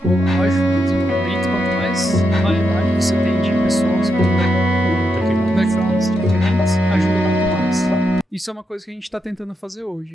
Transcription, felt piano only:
X:1
M:6/8
L:1/8
Q:3/8=58
K:C#m
V:1 name="Felt piano"
F,, c E c B, c | F,, E B, c B, c | F,, c E c A, c | F,, d D d B, d |]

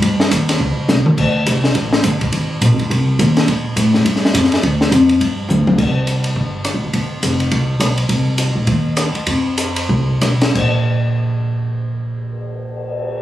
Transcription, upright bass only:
X:1
M:4/4
L:1/8
Q:"Swing" 1/4=208
K:Cdor
V:1 name="Upright bass" clef=bass
G,,2 E,,2 _D,, z C,, z | D,,2 C,,2 A,,,2 G,,,2 | _A,,,2 (3B,,, A,,, _G,,, C,,2 E,,2 | B,,2 A,,2 G,,2 F,,2 |
D,,2 F,,2 G,,2 D,,2 | C,,4 G,,,2- (3G,,, B,,, _G,,, | G,,,2 F,,,2 C,,2 _C,,2 | C,,3 B,,, E,,3 z |
F,,4 C,,2 _C,,2 | B,,,8- | B,,,8 |]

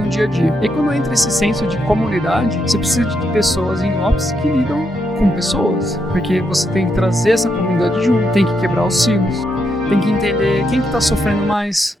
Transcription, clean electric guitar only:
X:1
M:4/4
L:1/16
Q:1/4=104
K:Bb
V:1 name="Clean electric guitar"
[C,D]2 B,2 E,2 B,2 E,2 D2 E,2 D2 | [F,,E]2 B,2 E,2 B,2 C,2 E2 E,2 E2 | [G,,D]2 B,2 F,2 B,2 D,2 D2 F,2 D2 | B,,2 A,2 F,2 A,2 F,2 D2 F,2 D2 |
C,2 B,2 E,2 B,2 E,2 C D E,2 D2 |]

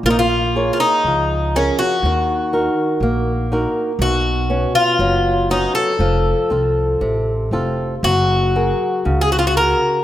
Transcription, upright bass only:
X:1
M:2/4
L:1/8
Q:1/4=60
K:Bbm
V:1 name="Upright bass" clef=bass
B,,,2 D,,2 | E,,2 B,,,2 | =B,,,2 ^F,,,2 | F,,, C,, =A,,, F,,, |
G,,,2 D,,2 |]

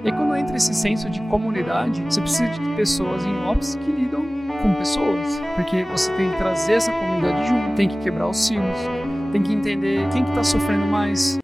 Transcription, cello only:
X:1
M:6/8
L:1/16
Q:3/8=42
K:D
V:1 name="Cello"
A,6 B, C D E D C | B,2 C4 D4 E2 | F2 E4 D2 A,4 | [K:F#phr] B,2 C4 D4 C2 |]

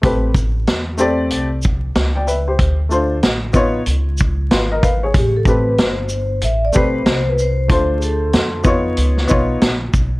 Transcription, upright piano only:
X:1
M:4/4
L:1/16
Q:"Swing 16ths" 1/4=94
K:Am
V:1 name="Upright piano"
[A,CGB]2 z4 [A,CGd]2 z4 z [dg] [Be] [Gc]- | [Gc] z [A,DFc]2 z2 [B,^DF^c]2 z4 [FB] [_B^d] [=Bf] [^Gc]- | [^G^c] z [A,=C=GB]2 z6 [A,CGB]2 z4 | [A,DFc]6 [B,^DF^c]4 [B,D^Ec]2 z4 |]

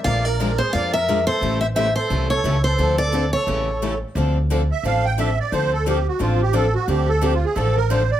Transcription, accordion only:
X:1
M:4/4
L:1/8
Q:"Swing" 1/4=176
K:Dm
V:1 name="Accordion"
d B2 _A d B2 =A- | A ^B B A2 A2 A- | A A2 A4 z | z3 e f g e d |
c A G ^F =F G A ^F | G A (3G F ^G A B c d |]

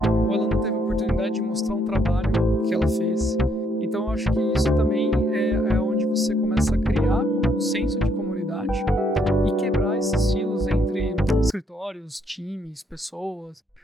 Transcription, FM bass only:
X:1
M:4/4
L:1/16
Q:"Swing 16ths" 1/4=104
K:G
V:1 name="FM bass" clef=bass
A,,,2 z G,,, z2 E,,, E,,, z4 z G,,, G,,, ^G,,, | A,,,2 z D,, z2 C,, C,, z4 A,,, A,,, z ^C,, | D,,2 z C,, z2 A,,, A,,, z4 z D,, =F,,, ^F,,, | G,,,2 z B,,, z2 A,,, A,,, z4 G,,, G,,, z F,,, |
G,,,2 z G,,, z2 A,,,2 z A,,, A,,, z G,,, G,,, A,,,2 |]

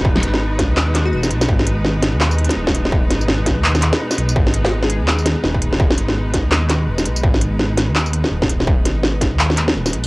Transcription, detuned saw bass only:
X:1
M:4/4
L:1/16
Q:"Swing 16ths" 1/4=167
K:G#m
V:1 name="Detuned saw bass" clef=bass
D,,,2 G,,,4- G,,, D,,4- D,, D,,,2 B,,,2 | G,,,6- G,,, D,,4 z D,,,4- | D,,,2 G,,,4- G,,, D,,4 z3 B,,,2 | G,,,6- G,,, D,,4 z D,,,4- |
D,,,2 G,,,4- G,,, D,,4- D,, D,,,2 B,,,2 | G,,,6- G,,, D,,4 z D,,,4- | D,,,2 G,,,4- G,,, D,,4- D,, D,,,2 B,,,2 |]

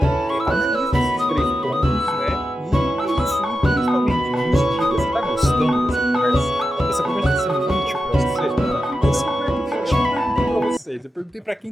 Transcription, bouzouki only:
X:1
M:2/4
L:1/8
Q:"Swing" 1/4=133
K:E
V:1 name="Bouzouki"
[A,,E,CE]2 [A,,E,CE] [A,,E,CE] | [A,,D,B,F]2 [A,,D,B,F]2 | [G,,E,B,F]2 [G,,E,B,F]2 | [K:C#m] [G,,E,CE]2 [G,,E,CE]2 |
[B,,D,B,F]2 [B,,D,B,F] [B,,D,B,F] | [A,,E,CE]2 [A,,E,CE] [A,,E,CE] | [B,,D,B,F]2 [B,,D,B,F] [B,,D,B,F] | [C,B,EG]2 [C,B,EG] [C,B,EG] |
[C,F,A,F]2 [C,F,A,F]2 | [B,,D,CF]2 [B,,D,CF]2 | [G,,E,CE]2 [G,,E,CE] [G,,E,CE] | [K:E] [G,,E,B,E]2 [G,,E,B,E]2 |]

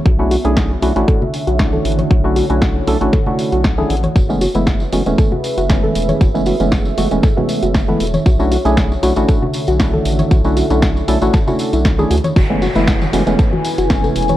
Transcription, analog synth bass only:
X:1
M:4/4
L:1/16
Q:"Swing 16ths" 1/4=117
K:F#m
V:1 name="Analog synth bass" clef=bass
B,,,2 z B,,,2 z B,,, A,,, z3 B,,,2 z A,,, z | B,,,2 z B,,,2 z B,,, A,,, z3 B,,,2 z A,,, z | F,,,2 z F,,,2 z F,,, E,,, z3 F,,,2 z E,,, z | F,,,2 z F,,,2 z F,,, E,,, z3 F,,,2 z E,,, z |
B,,,2 z B,,,2 z B,,, A,,, z3 B,,,2 z A,,, z | B,,,2 z B,,,2 z B,,, A,,, z3 B,,,2 z D,, z | F,,,2 z F,,,2 z F,,, E,,, z3 F,,,2 z E,,, z |]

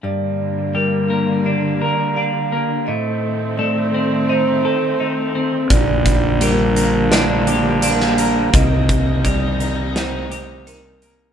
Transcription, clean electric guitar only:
X:1
M:4/4
L:1/8
Q:1/4=85
K:Gm
V:1 name="Clean electric guitar"
G,,2 G, B, D B D B, | A,,2 A, C E A E C | B,,2 G, B, D G D B, | C,2 G, B, E G E B, |]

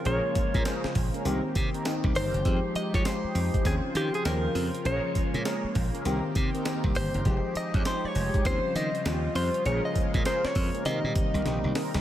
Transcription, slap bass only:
X:1
M:4/4
L:1/16
Q:"Swing 16ths" 1/4=100
K:Fm
V:1 name="Slap bass" clef=bass
B,,, z2 B,, z2 B,,, z C,, z C, z2 C,, G,,, _G,,, | F,, z2 F, z2 F,, z E,, z E, z E,,2 F,, z | B,,, z2 B,, z2 B,,, z C,, z C, z2 C,, G,,, _G,,, | F,,, z2 F,, z2 F,,, z E,, z E, z E,,2 F,, z |
B,,, z2 B,, z2 F,, z C, B,, z C,, B,,, C,, z C,, |]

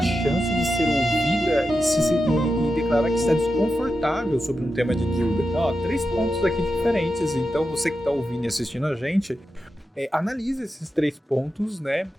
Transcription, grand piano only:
X:1
M:4/4
L:1/16
Q:1/4=49
K:Bbm
V:1 name="Grand piano"
z16 | z4 [FBd]12 |]
V:2 name="Grand piano" clef=bass
B,,, B,, B, B,, E F E B,, B,,, B, B,, B, E F E B,, | [B,,,F,,]16 |]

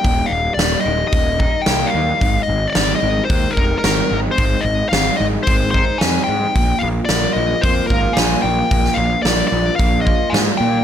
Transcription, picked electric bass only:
X:1
M:4/4
L:1/8
Q:1/4=111
K:Ablyd
V:1 name="Picked electric bass" clef=bass
E,,, E,,, E,,, E,,, E,,,2 C,, E,, | A,,, A,,, A,,, A,,, E,, F,,, A,,, A,,, | A,,, A,,, A,,, A,,, A,,,2 F,, A,, | B,,, B,,, B,,, B,,, F,, A,,, B,,, B,,, |
B,,, B,,, B,,, B,,, B,,,2 A,, B,, |]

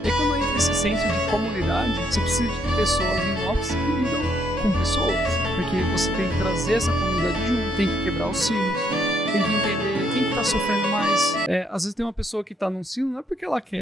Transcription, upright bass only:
X:1
M:6/8
L:1/8
Q:3/8=115
K:A
V:1 name="Upright bass" clef=bass
E,,,3 E,,,3 | E,,,3 E,,,3 | E,,,3 E,,,3 | E,,,3 E,,,3 |
E,,,3 E,,,3 | E,,,3 E,,,3 | E,,,3 E,,,3 | E,,,3 E,,,3 |
z6 | z6 | z6 |]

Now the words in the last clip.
E aí, quando entra esse senso de comunidade, você precisa de pessoas em ops que lidam com pessoas, porque você tem que trazer essa comunidade junto, tem que quebrar os silos, tem que entender quem que tá sofrendo mais. É, às vezes tem uma pessoa que tá num silo, não é porque ela quer,